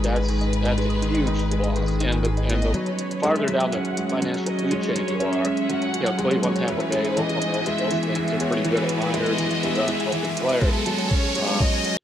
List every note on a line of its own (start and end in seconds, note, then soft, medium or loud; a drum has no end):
0.00 2.72 G#1 medium
0.00 0.29 D#3 medium
0.00 3.86 D#3 medium
0.00 0.04 G#3 medium
0.00 2.75 G#3 medium
0.00 1.27 D#4 medium
0.00 2.21 B4 medium
0.00 2.75 G#5 medium
0.00 closed hi-hat medium
0.04 0.18 G#3 medium
0.04 0.08 D#4 medium
0.16 0.25 G#5 medium
0.16 closed hi-hat soft
0.28 0.43 D#3 medium
0.28 0.34 G#5 medium
0.28 closed hi-hat soft
0.41 0.44 D#5 medium
0.41 closed hi-hat soft
0.45 4.32 B4 medium
0.53 closed hi-hat medium
0.65 0.71 D#5 medium
0.65 closed hi-hat soft
0.77 1.01 G#3 medium
0.77 0.83 D#4 medium
0.77 closed hi-hat soft
0.89 0.96 D#6 medium
0.89 closed hi-hat soft
1.02 1.17 D#3 medium
1.02 1.06 D#4 medium
1.02 closed hi-hat medium
1.14 1.18 D#5 medium
1.14 closed hi-hat soft
1.26 1.41 D#4 medium
1.26 1.35 D#5 medium
1.26 closed hi-hat soft
1.39 1.43 G#4 medium
1.39 closed hi-hat soft
1.51 1.66 G#3 medium
1.51 closed hi-hat medium
1.63 1.69 D#5 medium
1.63 closed hi-hat soft
1.76 1.90 D#3 medium
1.76 1.80 B4 medium
1.76 closed hi-hat soft
1.88 1.94 D#6 medium
1.88 closed hi-hat soft
2.00 2.24 D#3 medium
2.00 2.04 D#4 medium
2.00 closed hi-hat medium
2.12 2.22 G#5 medium
2.12 closed hi-hat soft
2.25 2.39 G#4 medium
2.25 2.31 G#5 medium
2.25 closed hi-hat soft
2.37 2.41 D#5 medium
2.37 closed hi-hat soft
2.50 2.73 B3 medium
2.50 2.73 D#5 medium
2.50 closed hi-hat medium
2.62 2.68 D#5 medium
2.62 closed hi-hat soft
2.74 6.66 F#1 medium
2.74 6.68 F#3 medium
2.74 2.89 F#3 medium
2.74 2.80 F#4 medium
2.74 3.24 C#5 medium
2.74 closed hi-hat soft
2.74 riser medium
2.86 8.15 C#4 medium
2.86 2.93 A5 medium
2.86 closed hi-hat soft
2.99 3.03 F#4 medium
2.99 closed hi-hat medium
3.10 3.15 C#5 medium
3.10 11.97 G#5 medium
3.10 closed hi-hat soft
3.23 3.47 G#3 medium
3.23 3.32 C#5 medium
3.23 3.73 E5 medium
3.23 closed hi-hat soft
3.36 3.39 G#4 medium
3.36 closed hi-hat soft
3.48 3.62 F#3 medium
3.48 closed hi-hat medium
3.60 3.66 C#5 medium
3.60 closed hi-hat soft
3.72 3.87 C#4 medium
3.72 3.76 A4 medium
3.72 4.22 F#5 medium
3.72 closed hi-hat soft
3.85 3.91 A5 medium
3.85 closed hi-hat soft
3.97 4.12 G#3 medium
3.97 4.01 F#4 medium
3.97 closed hi-hat medium
4.09 4.18 F#5 medium
4.09 closed hi-hat soft
4.22 4.36 F#3 medium
4.22 4.28 F#5 medium
4.22 closed hi-hat soft
4.33 4.37 C#5 medium
4.33 closed hi-hat soft
4.46 4.70 D#5 medium
4.46 closed hi-hat medium
4.58 4.64 C#5 medium
4.58 closed hi-hat soft
4.70 4.95 G#3 medium
4.70 4.77 F#4 medium
4.70 5.21 C#5 medium
4.70 closed hi-hat soft
4.83 4.89 A5 medium
4.83 closed hi-hat soft
4.95 5.10 F#3 medium
4.95 4.99 F#4 medium
4.95 closed hi-hat medium
5.08 5.11 C#5 medium
5.08 closed hi-hat soft
5.20 5.35 C#4 medium
5.20 5.29 C#5 loud
5.20 5.70 E5 medium
5.20 closed hi-hat soft
5.32 5.36 G#4 medium
5.32 closed hi-hat soft
5.45 5.59 G#3 medium
5.45 closed hi-hat medium
5.57 5.63 C#5 medium
5.57 closed hi-hat soft
5.69 5.84 F#3 medium
5.69 5.73 A4 medium
5.69 6.19 F#5 loud
5.69 closed hi-hat soft
5.82 5.88 A5 medium
5.82 closed hi-hat soft
5.94 5.98 F#4 medium
5.94 closed hi-hat medium
6.06 6.15 F#5 medium
6.06 closed hi-hat soft
6.18 6.42 G#3 medium
6.18 6.24 F#5 medium
6.18 closed hi-hat soft
6.31 6.35 C#5 medium
6.31 closed hi-hat soft
6.43 6.58 F#3 medium
6.43 6.67 C#5 medium
6.43 closed hi-hat medium
6.55 6.61 C#5 medium
6.55 closed hi-hat soft
6.68 10.59 E1 medium
6.68 10.62 E3 medium
6.68 6.74 E4 loud
6.68 6.82 E4 medium
6.68 7.18 B4 medium
6.68 closed hi-hat soft
6.80 6.86 E6 medium
6.80 closed hi-hat soft
6.92 7.07 G#3 medium
6.92 6.96 E4 medium
6.92 closed hi-hat medium
7.05 7.08 E5 medium
7.05 closed hi-hat soft
7.16 7.31 E3 medium
7.16 11.70 F#4 medium
7.16 7.67 D#5 loud
7.16 7.26 E5 loud
7.16 closed hi-hat soft
7.24 11.97 B3 medium
7.29 7.33 G#4 medium
7.29 closed hi-hat soft
7.42 closed hi-hat medium
7.54 7.60 E5 medium
7.54 closed hi-hat soft
7.66 7.90 G#3 medium
7.66 7.70 B4 medium
7.66 8.12 E5 loud
7.66 closed hi-hat soft
7.78 7.85 E6 medium
7.78 closed hi-hat soft
7.91 8.05 E3 medium
7.91 7.94 E4 medium
7.91 closed hi-hat medium
8.03 8.12 G#5 loud
8.03 closed hi-hat soft
8.15 8.30 E4 medium
8.15 8.21 G#5 medium
8.15 closed hi-hat soft
8.28 8.31 E5 medium
8.28 closed hi-hat soft
8.40 8.54 G#3 medium
8.40 8.64 C#5 medium
8.40 closed hi-hat medium
8.52 8.58 E5 medium
8.52 closed hi-hat soft
8.64 8.79 E3 medium
8.64 8.70 E4 loud
8.64 9.14 B4 medium
8.64 closed hi-hat soft
8.77 8.83 E6 medium
8.77 closed hi-hat soft
8.89 8.93 E4 medium
8.89 closed hi-hat medium
9.02 9.05 E5 medium
9.02 closed hi-hat soft
9.14 9.37 G#3 loud
9.14 9.63 D#5 loud
9.14 9.23 E5 medium
9.14 closed hi-hat soft
9.26 9.30 G#4 medium
9.26 closed hi-hat soft
9.38 9.53 E3 medium
9.38 closed hi-hat medium
9.51 9.57 E5 medium
9.51 closed hi-hat soft
9.63 9.77 E4 medium
9.63 9.67 B4 medium
9.63 10.12 E5 loud
9.63 closed hi-hat soft
9.75 9.81 E6 medium
9.75 closed hi-hat soft
9.88 10.02 G#3 medium
9.88 9.91 E4 medium
9.88 closed hi-hat medium
10.00 10.09 G#5 loud
10.00 closed hi-hat soft
10.12 10.26 E3 medium
10.12 10.18 G#5 medium
10.12 closed hi-hat soft
10.25 10.28 E5 medium
10.25 closed hi-hat soft
10.37 10.60 B4 medium
10.37 closed hi-hat medium
10.49 10.55 E5 medium
10.49 closed hi-hat soft
10.62 11.97 F#1 medium
10.62 11.97 F#3 medium
10.62 10.85 G#3 medium
10.62 10.67 F#4 medium
10.62 11.08 A4 medium
10.62 kick loud
10.62 closed hi-hat soft
10.74 10.80 A5 medium
10.74 closed hi-hat soft
10.86 11.00 F#3 medium
10.86 10.90 F#4 medium
10.86 closed hi-hat medium
10.94 11.97 C#4 medium
10.98 11.02 C#5 medium
10.98 closed hi-hat soft
11.11 11.25 C#4 medium
11.11 11.60 C#5 loud
11.11 11.19 C#5 medium
11.11 kick loud
11.11 closed hi-hat soft
11.23 11.27 G#4 medium
11.23 closed hi-hat soft
11.35 11.49 G#3 medium
11.35 closed hi-hat medium
11.48 11.54 C#5 medium
11.48 closed hi-hat soft
11.60 11.74 F#3 medium
11.60 11.64 A4 medium
11.60 11.97 D#5 loud
11.60 kick loud
11.60 closed hi-hat soft
11.72 11.78 A5 medium
11.72 closed hi-hat soft
11.85 11.88 F#4 medium
11.85 closed hi-hat medium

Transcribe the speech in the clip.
that's that's a huge loss. And the and the farther down the financial food chain you are, you know, Cleveland, Tampa Bay, Oakland, those those things are pretty good at minors and developing players. Um,